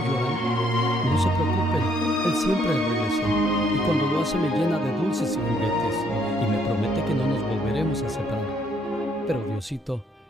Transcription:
Already playing: A#2 C#6
0.00 A#3 C#4 F#4 A#4
0.36 A#2 C6
0.71 A#3 C#4 F#4 A#4
1.07 F#1 F#2 A#3 D#4 D#5 A#5
1.26 D#4
1.46 F#4
1.65 D#4
1.82 A#3 D#6
2.03 D#4
2.20 F#4
2.37 D#4
2.55 A#3 C#6
2.73 D#4
2.89 F#4
3.08 D#4
3.24 G#1 G#2 G#3 C6
3.44 C4
3.62 D#4
3.79 F#4
3.97 D#4
4.15 C4
4.31 G#3 G#5
4.51 C4
4.67 D#4
4.84 F#4
5.01 D#4
5.19 C4
5.37 A#1 A#2 F3 A#3 A#4 A#5
5.56 C#4
5.73 F4
5.91 C#4
6.09 G#1 G#2 G#3 C#4 C#5 F5
6.28 C#4
6.46 F4
6.64 C#4
6.83 G#1 G#2 G#3 C4 A#4 D#5
7.03 C4
7.23 D#4
7.41 F#4
7.61 C#2 C#3 G#3 C#4 G#4 C#5
7.82 C#4
8.01 F4
8.22 C#4
8.42 G#3
8.63 C#4
8.82 F4
9.02 C#4
9.22 G#3
9.42 C#4

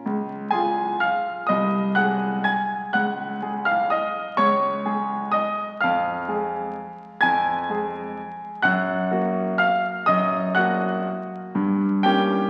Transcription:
0.06 C#2
0.51 G#3 F4 G#4 G#5
1.00 F5 F6
1.47 C2 D#5 D#6
1.95 G#3 G#4 F#5 F#6
2.44 G#5 G#6
2.93 C#2 F#5 F#6
3.42 G#3 G#4
3.65 F5 F6
3.90 D#5 D#6
4.37 C#2 C#5 C#6
4.86 G#3 G#4
5.32 D#5 D#6
5.81 F2 F5 F6
6.28 G#3 G#4
7.21 F2 G#5 G#6
7.69 G#3 G#4
8.62 F#2 F#5 F#6
9.11 A#3 F#4
9.58 F5 F6
10.06 F#2 D#5 D#6
10.55 A#3 F#4 F#5 F#6
11.55 G2
12.03 A#3 C#4 G4 G5

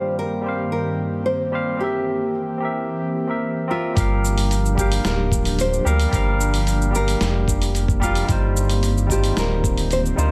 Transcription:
Already playing: G2 D#3 G3 A#3 C4 G4 C5 F5
0.19 A#4
0.42 G3 G4
0.46 C5 F5
0.72 A#4
1.26 C5
1.52 G3 G4 C5 F5
1.77 E3 C4 G4
1.82 A#4 E5
2.58 C4 G4
2.62 A#4 E5
3.27 C4 G4 A#4 E5
3.68 C4 F4 G4 A#4 E5
3.93 G1 F3 G3 A#3 D4 G4, kick, open hi-hat
3.98 A#4 F5, shaker
4.25 shaker
4.38 open hi-hat, shaker
4.51 open hi-hat, shaker
4.66 shaker
4.75 G3 G4, kick
4.79 G4 A#4 F5, shaker
4.92 open hi-hat, shaker
5.05 D1 A#4, snare, open hi-hat, shaker
5.32 kick, shaker
5.45 open hi-hat, shaker
5.59 C5, open hi-hat, shaker
5.73 shaker
5.84 D2 G3 G4 A#4 F5, shaker
6.00 open hi-hat, shaker
6.09 G1 G3 G4, kick, open hi-hat
6.13 A#4 F5, shaker
6.41 shaker
6.54 open hi-hat, shaker
6.67 open hi-hat, shaker
6.82 shaker
6.91 G3 G4
6.95 A#4 F5, shaker
7.08 open hi-hat, shaker
7.21 F1, snare, open hi-hat, shaker
7.48 kick, shaker
7.62 open hi-hat, shaker
7.75 open hi-hat, shaker
7.88 kick, shaker
8.00 G3 F4 G4 A#4 F5, kick, shaker
8.15 open hi-hat, shaker
8.25 G1 G3 D#4, kick, open hi-hat
8.29 D#3 C4 F4 C5, shaker
8.57 shaker
8.70 open hi-hat, shaker
8.83 open hi-hat, shaker
8.98 shaker
9.07 G3 D#4, kick
9.11 F4 G4 C5, shaker
9.24 open hi-hat, shaker
9.37 D1 A#4, snare, open hi-hat, shaker
9.64 kick, shaker
9.78 open hi-hat, shaker
9.91 C5, open hi-hat, shaker
10.06 shaker
10.16 D2 G3 D#4 F4 A#4 C5, shaker

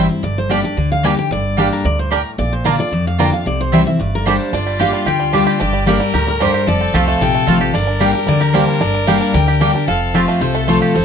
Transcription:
Already playing: G2
0.09 C4 E4
0.23 G1 G2 D5
0.38 C5
0.49 G3 A#3 D4 G4 D5 G5
0.63 D4 G4 D5
0.77 D2 D3
0.92 F5
1.03 G3 A#3 D4 G4 D5 G5
1.17 D4 G4 G5
1.31 G1 G2 D5
1.57 G3 A#3 D4 G4 D5 G5
1.73 A#4
1.85 D2 G2 D5
1.99 C5
2.11 A2 G3 A#3 D4 G4 A#4 D5 G5
2.38 A#1 A#2 D5
2.53 C5
2.64 D3 A#3 D4 F4 D5 A#5
2.78 D4 F4 D5
2.92 F2
3.07 F5
3.18 D3 A#3 D4 F4 D5 G5 A#5
3.32 D4 F4 F5
3.46 C2 C3 D5
3.61 C5
3.72 E3 G3 C4 E4 C5 G5
3.86 C4 E4 E5
3.99 G1 G2 D5
4.15 A#4
4.26 G3 A#3 D4 G4 C5 D5 G5
4.53 G1 G2 D4 F4 D5
4.67 G3
4.79 G3 A#3 D4 G4 D5 F5 G5
4.93 G3
5.06 D2 D3 G4 G5
5.20 G3
5.33 G3 A#3 D4 G4 D5 G5
5.47 G4
5.60 G1 G2 D4 G4 D5
5.73 G3
5.86 G3 A#3 D4 G4 A#4 D5 G5
6.00 G3 G4
6.14 D2 A2 G4 A#4
6.27 G3 A#4
6.40 G2 A#3 D4 G4 C5 D5 G5
6.54 G4
6.67 F1 F2 F3 A4 D5
6.81 C4
6.94 C2 F3 A3 C4 F4 G4 C5 F5 A5
7.08 A3
7.21 A#1 C3 F4 G5
7.34 A3
7.46 A1 F3 A3 C4 F4 C5 F5 A5
7.60 C4 F4 G4
7.74 G1 G2 D4 A#4 D5
7.87 D4
8.00 G3 A#3 D4 G4 D5 G5
8.14 D4 G4
8.27 D2 D3 G3 D5
8.40 G4 A#4
8.53 G3 A#3 D4 G4 C5 D5 G5
8.67 D4
8.81 G1 G2 D4 D5
8.94 D4
9.07 G3 A#3 D4 G4 D5 F5 G5
9.21 D4
9.34 D2 D3 G3 G5
9.48 G4
9.60 G3 A#3 D4 G4 D5 G5
9.74 D4 G4
9.88 F1 F2 F3 A4 F5
10.14 F3 A3 C4 F4 G4 C5 F5 A5
10.28 A3
10.41 C2 C3 F4 A4 C5
10.55 A3 A4
10.68 F3 A3 C4 F4 C5 A5
10.82 G4
10.95 F1 F2 C4 C5

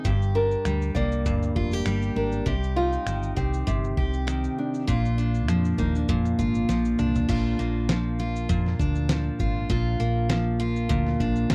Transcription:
Already playing: C3 D#3 C4 D#4
0.05 G1 G2 G4, kick, shaker
0.22 shaker
0.35 D4 A#4
0.51 shaker
0.65 D2 G3, finger snap, shaker
0.82 shaker
0.95 C2 A#3 D5, kick, shaker
1.12 shaker
1.26 D2 G2, kick, shaker
1.43 shaker
1.56 F1 F4, kick
1.72 G4, shaker
1.85 G1 G3, finger snap, shaker
2.02 shaker
2.16 G#1 D4 A#4
2.32 shaker
2.46 C2 C3 G4, kick, shaker
2.63 shaker
2.76 D#4 F4
2.93 shaker
3.06 G1 D#3, finger snap, shaker
3.23 shaker
3.36 C2 C4 G4, kick, shaker
3.54 shaker
3.67 G1 C3, kick, shaker
3.84 shaker
3.97 C2 G4, kick
4.13 shaker
4.27 D#3, finger snap, shaker
4.44 shaker
4.58 D4
4.74 shaker
4.87 A#1 A#2 F4, kick, shaker
5.05 shaker
5.18 D4, shaker
5.34 shaker
5.48 F2 F3, finger snap, shaker
5.65 shaker
5.78 D#2 A#3 D#4, kick, shaker
5.95 D4, shaker
6.08 F2 A#2, kick, shaker
6.25 finger snap, shaker
6.39 G#1 F4, kick, shaker
6.55 shaker
6.69 A#1 F3, snare, shaker
6.85 shaker
6.99 C2 D4, mid tom, shaker
7.15 floor tom, shaker
7.29 A#1 A#2 F4, kick, crash, shaker
7.59 A#1 A#3, shaker
7.89 F3, snare, shaker
8.19 F4, shaker
8.36 shaker
8.49 F2 A#2, kick, shaker
8.66 snare
8.79 D2 D4, kick, shaker
8.95 shaker
9.09 F3, snare, shaker
9.39 G#1 F4, kick, shaker
9.69 A#1 A#2 F4, kick, shaker
10.00 A#1 A#3, shaker
10.29 F3, snare, shaker
10.60 F4, shaker
10.76 shaker
10.89 D2 A#2, kick, shaker
11.07 snare
11.20 A#1 D4, kick, shaker
11.36 shaker
11.50 A#1 F3, snare, shaker

